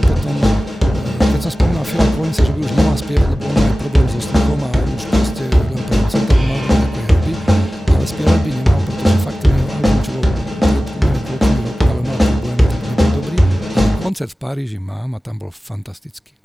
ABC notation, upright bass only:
X:1
M:4/4
L:1/8
Q:"Swing" 1/4=153
K:Emix
V:1 name="Upright bass" clef=bass
E,,, z G,,, z B,,, z C,, z | B,,, z B,,, z D,, z C,, z | E,,, z G,,, z B,,, z C,, z | B,,, z B,,, z D,, z G,,, z |
A,,, z C,, z E,, z F,, z | E,, z E,, z F,, z F,, z | E,,, z G,,, z B,,, z C,, z | B,,, z B,,, z D,, z C,, z |
B,,, z ^D,, z F,, z G,,, z |]